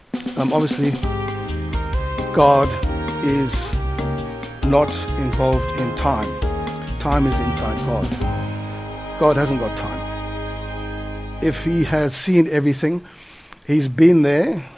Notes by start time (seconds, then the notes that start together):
0.14 snare
0.26 snare
0.39 snare
0.48 snare
0.58 snare
0.71 snare
0.83 snare
0.93 snare
1.02 G#1 G#2 D#3 G#3 C4 D#4 G4, kick, closed hi-hat
1.28 cross-stick, closed hi-hat
1.48 D#2, closed hi-hat
1.73 A#4, kick, cross-stick, closed hi-hat
1.93 C#2 D#4 G4 C5, kick, closed hi-hat
2.17 C2 G#3 C4 D#4 G4, cross-stick, closed hi-hat
2.38 D#2 D#4 G4 C5, closed hi-hat
2.63 F2, cross-stick, closed hi-hat
2.83 D#2 D#3 A#3 C#4 D#4 F4 F#4 G4 A#4, kick, closed hi-hat
2.88 G4
3.08 cross-stick, closed hi-hat
3.28 A#1, closed hi-hat
3.53 F4, kick, cross-stick, closed hi-hat
3.65 G#4
3.72 C2 A#3 C#4 G4, kick, closed hi-hat
3.98 C#2 A#3 C#4 D#4 A#4, cross-stick, closed hi-hat
4.18 A#1, closed hi-hat
4.43 cross-stick, closed hi-hat
4.61 F2 F3 C4 D#4 F4 G#4, kick, closed hi-hat
4.88 cross-stick, closed hi-hat
5.08 C2, closed hi-hat
5.33 A#4, kick, cross-stick, closed hi-hat
5.53 D#2 D#4 G#4 C5, kick, closed hi-hat
5.78 C4 D#4 F4 G#4, cross-stick, closed hi-hat
5.97 D2 D#4 G#4 C5, closed hi-hat
6.23 cross-stick, closed hi-hat
6.42 D#2 D#3 A#3 C#4 D#4 G4 G#4, kick, closed hi-hat
6.48 G#4
6.67 cross-stick, closed hi-hat
6.87 A#1, closed hi-hat
7.11 A#3 C#4 G4, kick, cross-stick, closed hi-hat
7.32 D#2 D#3 A#3 C#4 D#4 G4, kick, closed hi-hat
7.57 C2 A#3 C#4 D#4 A#4, cross-stick, closed hi-hat
7.77 C#2, snare
8.02 A#1, snare
8.12 snare
8.19 G#1 D#3 G#3 C4 D#4 G#4 G5, kick, floor tom, crash
8.23 G5